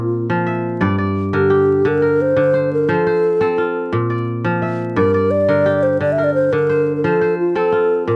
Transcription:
Already playing: kora A#2 C4 F4 C5, alto flute F4
0.30 kora F3
0.46 kora E5
0.81 kora G2 D5
0.98 kora D5
1.33 kora D3 A#4, alto flute G4
1.50 kora G4
1.85 kora D3, alto flute A#4
2.02 kora A#4
2.22 alto flute C5
2.36 kora D3
2.54 kora C5
2.74 alto flute A#4
2.89 kora F3 C5, alto flute A4
3.07 kora C5
3.41 kora C4 A4
3.58 kora F4
3.93 kora A#2
4.10 kora D5
4.45 kora F3
4.62 kora E5
4.96 kora G2 D5, alto flute A#4
5.14 kora D5
5.31 alto flute D5
5.48 kora D3 A#4
5.66 kora G4
5.83 alto flute C5
6.01 kora D3, alto flute D5
6.12 alto flute E5
6.18 kora A#4
6.24 alto flute D5
6.34 alto flute C5
6.53 kora D3, alto flute A#4
6.69 kora C5
6.96 alto flute A#4
7.04 kora F3 C5, alto flute A4
7.21 kora C5
7.39 alto flute F4
7.55 kora C4 A4, alto flute A4
7.72 kora F4
8.07 kora A#2, alto flute A#4

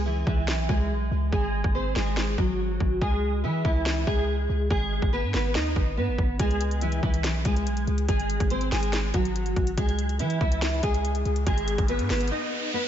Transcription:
Already playing: 808-style bass C#2
0.06 nylon-string guitar E3 E4
0.27 808-style bass C#2, nylon-string guitar E3 E4, kick
0.48 808-style bass B1, snare
0.69 808-style bass C#2, nylon-string guitar G#3 G#4, kick
0.90 808-style bass B1
1.11 808-style bass C#2
1.32 808-style bass G#1, nylon-string guitar G#3 G#4, kick
1.64 808-style bass G#1, kick
1.75 nylon-string guitar C4 C5
1.96 808-style bass G#1, nylon-string guitar G#3 G#4, snare
2.17 snare
2.38 808-style bass G#1, nylon-string guitar F#3 F#4, kick
2.80 808-style bass G#1, kick
3.02 808-style bass C#2, nylon-string guitar G#3 G#4, kick
3.44 808-style bass E3, nylon-string guitar E3 E4
3.65 808-style bass C#2, nylon-string guitar E3 E4, kick
3.86 snare
4.07 808-style bass C#2, nylon-string guitar G#3 G#4, kick
4.49 808-style bass C#2
4.71 808-style bass G#1, nylon-string guitar G#3 G#4, kick
5.02 808-style bass G#1, kick
5.13 nylon-string guitar B3 B4
5.23 808-style bass G#2
5.34 808-style bass G#1, nylon-string guitar B3 B4, snare
5.55 808-style bass D#2, nylon-string guitar D#4 D#5, snare
5.76 808-style bass G#1, kick
5.97 808-style bass G#2, nylon-string guitar B3 B4
6.08 808-style bass G#1
6.18 808-style bass G#1, kick
6.39 808-style bass C#2, nylon-string guitar G#3 G#4, kick, closed hi-hat
6.51 closed hi-hat
6.61 closed hi-hat
6.71 closed hi-hat
6.81 nylon-string guitar E3 E4, closed hi-hat
6.92 closed hi-hat
7.03 808-style bass C#2, nylon-string guitar E3 E4, kick
7.14 closed hi-hat
7.24 808-style bass B1, snare, closed hi-hat
7.45 808-style bass C#2, nylon-string guitar G#3 G#4, kick, closed hi-hat
7.56 closed hi-hat
7.66 808-style bass B1, closed hi-hat
7.77 closed hi-hat
7.87 808-style bass C#2, closed hi-hat
7.98 closed hi-hat
8.09 808-style bass G#1, nylon-string guitar G#3 G#4, kick, closed hi-hat
8.20 closed hi-hat
8.30 closed hi-hat
8.40 808-style bass G#1, kick, closed hi-hat
8.50 nylon-string guitar C4 C5, closed hi-hat
8.61 closed hi-hat
8.72 808-style bass G#1, nylon-string guitar G#3 G#4, snare, open hi-hat
8.83 closed hi-hat
8.93 snare, closed hi-hat
9.14 808-style bass G#1, nylon-string guitar F#3 F#4, kick, closed hi-hat
9.25 closed hi-hat
9.36 closed hi-hat
9.46 closed hi-hat
9.56 808-style bass G#1, kick, closed hi-hat
9.67 closed hi-hat
9.77 808-style bass C#2, nylon-string guitar G#3 G#4, kick, closed hi-hat, riser
9.89 closed hi-hat
9.99 closed hi-hat
10.09 closed hi-hat
10.19 808-style bass E3, nylon-string guitar E3 E4, closed hi-hat
10.30 closed hi-hat
10.41 808-style bass C#2, nylon-string guitar E3 E4, kick
10.52 closed hi-hat
10.62 snare, closed hi-hat
10.83 808-style bass C#2, nylon-string guitar G#3 G#4, kick, closed hi-hat
10.94 closed hi-hat
11.05 closed hi-hat
11.15 closed hi-hat
11.25 808-style bass C#2, closed hi-hat
11.36 closed hi-hat
11.47 808-style bass G#1, nylon-string guitar G#3 G#4, kick, closed hi-hat
11.58 closed hi-hat
11.68 closed hi-hat
11.78 808-style bass G#1, kick, closed hi-hat
11.88 nylon-string guitar B3 B4, closed hi-hat
11.99 808-style bass G#2, closed hi-hat
12.10 808-style bass G#1, nylon-string guitar B3 B4, snare, open hi-hat
12.21 closed hi-hat
12.28 nylon-string guitar D#4, closed hi-hat
12.32 nylon-string guitar D#5
12.73 nylon-string guitar B3 B4

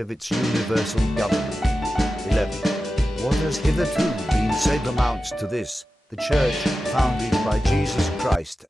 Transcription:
0.31 snare
0.42 snare
0.54 snare
0.75 snare
0.97 steel-string acoustic guitar D3 A3 D4 F#4 A4, kick, closed hi-hat
1.16 steel-string acoustic guitar F#4 A4, upright piano D5, closed hi-hat
1.20 steel-string acoustic guitar D4
1.29 steel-string acoustic guitar A3 D4 F#4 A4, upright piano E5, snare, closed hi-hat
1.49 steel-string acoustic guitar D4 F#4 A4, closed hi-hat
1.62 steel-string acoustic guitar D3 A3 D4 F#4 A4, upright piano F#5, kick, closed hi-hat
1.82 steel-string acoustic guitar F#4 A4, upright piano A5, closed hi-hat
1.87 steel-string acoustic guitar D4
1.95 steel-string acoustic guitar A3 D4 F#4, upright piano F#5, kick, snare, closed hi-hat
2.00 steel-string acoustic guitar A4
2.16 steel-string acoustic guitar D4 F#4 A4, closed hi-hat
2.29 steel-string acoustic guitar G3 D4 G4 B4, upright piano E5, kick, snare, closed hi-hat
2.50 steel-string acoustic guitar G4 B4, closed hi-hat
2.54 steel-string acoustic guitar D4
2.63 steel-string acoustic guitar G3 D4, upright piano D5, snare, closed hi-hat
2.67 steel-string acoustic guitar G4 B4
2.83 steel-string acoustic guitar D4 G4 B4, closed hi-hat
2.96 steel-string acoustic guitar G3 D4 G4 B4, kick, closed hi-hat
3.16 steel-string acoustic guitar D4 G4 B4, closed hi-hat
3.31 steel-string acoustic guitar G3 D4 G4 B4, kick, snare, closed hi-hat
3.50 steel-string acoustic guitar D4 G4 B4, snare, closed hi-hat
3.63 steel-string acoustic guitar D3 A3 D4 F#4 A4, kick, closed hi-hat
3.80 steel-string acoustic guitar A4, upright piano D5
3.85 steel-string acoustic guitar D4 F#4, closed hi-hat
3.96 steel-string acoustic guitar A3 D4 F#4, upright piano E5, snare, closed hi-hat
4.00 steel-string acoustic guitar A4
4.17 steel-string acoustic guitar D4 F#4 A4, closed hi-hat
4.29 steel-string acoustic guitar D3 A3, upright piano F#5, kick, closed hi-hat
4.33 steel-string acoustic guitar D4 F#4 A4
4.49 steel-string acoustic guitar F#4 A4, upright piano A5, snare, closed hi-hat
4.55 steel-string acoustic guitar D4
4.62 steel-string acoustic guitar A3, upright piano A5, kick, snare, closed hi-hat
4.66 steel-string acoustic guitar D4 F#4 A4
4.84 steel-string acoustic guitar D4 F#4 A4, closed hi-hat
4.97 upright piano F#5, kick, crash
5.31 upright piano D5
6.18 upright piano E5
6.31 steel-string acoustic guitar D3 A3 D4 F#4 A4, upright bass D3, upright piano D5, kick, crash
6.51 steel-string acoustic guitar D4 F#4 A4, muted upright bass stroke, snare, closed hi-hat
6.64 upright bass C#3, steel-string acoustic guitar A3 D4 F#4 A4, snare, closed hi-hat
6.84 steel-string acoustic guitar D4 F#4 A4, upright piano D5, muted upright bass stroke, closed hi-hat
6.98 upright bass B2, steel-string acoustic guitar D3 A3 D4 F#4 A4, upright piano F#5, kick, snare, closed hi-hat
7.17 steel-string acoustic guitar D4 F#4 A4, muted upright bass stroke, closed hi-hat
7.30 upright bass A2, steel-string acoustic guitar A3 D4 F#4 A4, upright piano A5, snare, closed hi-hat
7.49 steel-string acoustic guitar D4 F#4 A4, muted upright bass stroke, kick, closed hi-hat
7.63 upright bass G2, steel-string acoustic guitar G3 D4 G4 B4, upright piano G5, kick, snare, closed hi-hat
7.83 steel-string acoustic guitar D4 G4 B4, muted upright bass stroke, snare, closed hi-hat
7.95 upright bass E2, steel-string acoustic guitar G3 D4 G4, snare, closed hi-hat
8.00 steel-string acoustic guitar B4
8.17 steel-string acoustic guitar D4 G4 B4, upright piano A5, muted upright bass stroke, closed hi-hat
8.30 upright bass D2, steel-string acoustic guitar G3 D4 G4 B4, upright piano G5, kick, snare, closed hi-hat

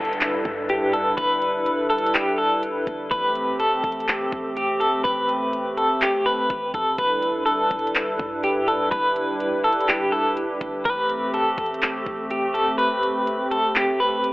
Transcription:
Already playing: 808-style bass G1, analog synth pad G3 D4 E4 A4 B4, clean electric guitar A4, downlifter
0.05 closed hi-hat
0.13 closed hi-hat
0.21 clap, closed hi-hat
0.45 808-style bass G2, kick
0.69 clean electric guitar G4, closed hi-hat
0.93 clean electric guitar A4, closed hi-hat
1.17 808-style bass G1, clean electric guitar B4, kick, closed hi-hat
1.42 closed hi-hat
1.66 closed hi-hat
1.90 clean electric guitar A4, closed hi-hat
1.98 closed hi-hat
2.06 closed hi-hat
2.14 clean electric guitar G4, clap, closed hi-hat
2.38 clean electric guitar A4
2.63 closed hi-hat
2.87 808-style bass G1, kick, closed hi-hat
3.11 808-style bass A1, analog synth pad A3 C4 G4, clean electric guitar B4, kick, closed hi-hat
3.35 closed hi-hat
3.60 clean electric guitar A4, closed hi-hat
3.84 808-style bass A1, kick, closed hi-hat
3.92 closed hi-hat
4.00 closed hi-hat
4.08 clap, closed hi-hat
4.32 808-style bass A1, kick
4.57 clean electric guitar G4, closed hi-hat
4.80 clean electric guitar A4, closed hi-hat
5.04 808-style bass A1, clean electric guitar B4, kick, closed hi-hat
5.29 closed hi-hat
5.53 closed hi-hat
5.77 clean electric guitar A4, closed hi-hat
6.01 clean electric guitar G4, clap, closed hi-hat
6.26 clean electric guitar B4
6.50 808-style bass A1, kick, closed hi-hat
6.74 808-style bass A1, clean electric guitar A4, kick, closed hi-hat
6.98 808-style bass G1, analog synth pad G3 D4 E4 A4 B4, clean electric guitar B4, kick, closed hi-hat
7.22 closed hi-hat
7.46 clean electric guitar A4, closed hi-hat
7.71 808-style bass G1, kick, closed hi-hat
7.79 closed hi-hat
7.87 closed hi-hat
7.95 clap, closed hi-hat
8.19 808-style bass G2, kick
8.44 clean electric guitar G4, closed hi-hat
8.68 clean electric guitar A4, closed hi-hat
8.91 808-style bass G1, analog synth pad G4, clean electric guitar B4, kick, closed hi-hat
9.16 closed hi-hat
9.40 closed hi-hat
9.64 clean electric guitar A4, closed hi-hat
9.73 closed hi-hat
9.81 closed hi-hat
9.89 clean electric guitar G4, clap, closed hi-hat
10.12 clean electric guitar A4
10.37 closed hi-hat
10.61 808-style bass G1, kick, closed hi-hat
10.85 808-style bass A1, analog synth pad A3 C4, clean electric guitar B4, kick, closed hi-hat
11.10 closed hi-hat
11.34 clean electric guitar A4, closed hi-hat
11.58 808-style bass A1, kick, closed hi-hat
11.66 closed hi-hat
11.74 closed hi-hat
11.82 clap, closed hi-hat
12.06 808-style bass A1, kick
12.31 clean electric guitar G4, closed hi-hat
12.54 clean electric guitar A4, closed hi-hat
12.78 clean electric guitar B4, closed hi-hat
13.03 closed hi-hat
13.27 closed hi-hat
13.51 clean electric guitar A4, closed hi-hat
13.75 clean electric guitar G4, clap, closed hi-hat
14.00 clean electric guitar B4
14.24 closed hi-hat

